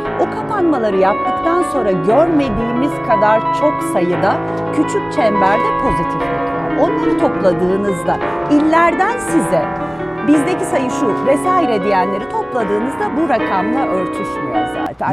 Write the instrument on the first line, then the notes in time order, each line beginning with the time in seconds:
harp
Already playing: A3 C#4 C#5
0.05 A1 A2
0.22 A3
0.39 D3
0.58 C#4
0.74 F#4
0.92 D4
1.08 C#5
1.25 F#5
1.43 C#5
1.61 D4
1.75 F#4
1.93 C#4
2.09 C#2 C#3
2.27 E3
2.43 C#4
2.60 B4
2.76 E4
2.91 C#5
3.10 B5
3.28 E5
3.45 B5
3.61 C#5
3.80 E4
3.96 B4
4.12 A1 A2
4.30 E3
4.48 G#3
4.66 C#4
4.83 B4
4.99 G#4
5.16 C#5
5.35 B5
5.53 C#5
5.68 G#4
5.86 B4
6.05 C#4
6.20 C#2 C#3
6.38 C#4
6.54 E3
6.70 D#4
6.87 B4
7.02 E4
7.20 A#2
7.34 F3
7.52 G#3
7.69 C#4
7.88 C5
8.05 G#4
8.21 G1 G2
8.41 D3
8.58 G3
8.75 A#3
8.92 A4
9.09 G4
9.27 E2
9.44 B2
9.62 G3
9.80 D4
9.99 F#4
10.18 G4
10.33 C#2
10.53 G#2
10.71 B3
10.90 C#4
11.09 F#4
11.25 B4
11.44 C#5
11.63 F#5
11.81 C#5
12.01 B4
12.20 F#4
12.41 C#4
12.60 B1
12.80 F#2
13.00 A3
13.18 C#4
13.39 D#4 A4 B4 D#5
13.58 A4
13.77 C#5
13.97 D#5
14.15 C#5
14.35 A4
14.54 D#4 F#5
14.74 C#4 D#5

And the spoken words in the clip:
O kapanmaları yaptıktan sonra görmediğimiz kadar çok sayıda küçük çemberde pozitiflik var. Onları topladığınızda illerden size bizdeki sayı şu vesaire diyenleri topladığınızda bu rakamla örtüşmüyor zaten.